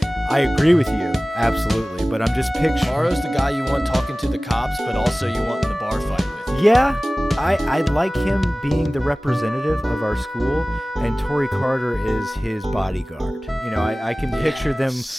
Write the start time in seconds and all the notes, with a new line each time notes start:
0.02 A1 F#5, kick, closed hi-hat
0.16 A1
0.30 C#4 E4 A4, closed hi-hat
0.44 A1 C#4 E4 A4
0.58 A1 E5, kick, snare, clap, closed hi-hat
0.73 A2
0.86 A1 C#4 E4 A4 F#5, closed hi-hat
1.00 C#4 E4 A4
1.14 A1 E5, kick, closed hi-hat
1.43 A1 C#4 E4 A4, closed hi-hat
1.57 A1
1.70 A1 C#5, kick, snare, clap, closed hi-hat
1.99 A1 C#4 E4 A4, closed hi-hat
2.26 B1 F#5, kick, closed hi-hat
2.41 B1
2.54 C#4 D4 B4, closed hi-hat
2.69 B1 C#4 D4 B4
2.82 B1 E5, kick, snare, clap, closed hi-hat
2.97 B2
3.11 B1 C#4 D4 B4 F#5, closed hi-hat
3.25 C#4 D4 B4
3.39 B1 E5, kick, closed hi-hat
3.67 B1 C#4 D4 B4, closed hi-hat
3.81 B1
3.95 B1 D5, kick, snare, clap, closed hi-hat
4.23 B1 C#4 D4 C#5, closed hi-hat
4.51 G1 F#5, kick, closed hi-hat
4.65 G1
4.79 B3 G4 A4, closed hi-hat
4.93 G1 B3 G4 B4
5.07 G1 E5, kick, snare, clap, closed hi-hat
5.21 G2
5.35 G1 B3 G4 A4, closed hi-hat
5.49 B3 G4 A4
5.63 G1 D5, kick, closed hi-hat
5.91 G1 B3 G4 A4 C#5, closed hi-hat
6.05 G1
6.19 G1 B4, kick, snare, clap, closed hi-hat
6.47 G1 B3 G4 A4 C#5, closed hi-hat
6.75 E1 D5, kick, closed hi-hat
6.89 E1
7.03 D4 E4 G#4, closed hi-hat
7.17 E1 D4 E4 G#4
7.31 E1 E5, kick, snare, clap, closed hi-hat
7.45 E2
7.59 E1 D4 E4 G#4, closed hi-hat
7.73 D4 E4 G#4
7.87 B1 B4, kick, high tom
8.15 B1 D4 F#4 B4, mid tom
8.29 B1, mid tom
8.43 B1, kick, mid tom
8.71 B1 D4 F#4 B4, floor tom
8.85 floor tom
8.99 B1 B4
9.27 B2 D4 F#4 B4 D5
9.69 B1
9.83 B1 D4 F#4 A4 B4
10.11 B1
10.40 B1 D4 F#4 B4
10.54 B1
10.68 A1
10.96 G1 B3 G4 A4
11.24 B4
11.52 G2 B3 G4 A4
11.94 G1
12.08 G1 B3 G4 B4
12.36 G1
12.64 G1 B3 G4 A4
12.78 G1
12.92 G1
13.20 F#1 B3 G4 A4
13.48 E1 E5
13.76 E2 B3 E4 G4 G5
14.18 E1
14.32 E1 B3 E4 G4 E5
14.60 E1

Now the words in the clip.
I agree with you absolutely, but I'm just picturing. Moreau's the guy you want talking to the cops, but also you want in the bar fight with you. Yeah, I I'd like him being the representative of our school, and Tory Carter is his bodyguard. You know, I, I can yeah, picture them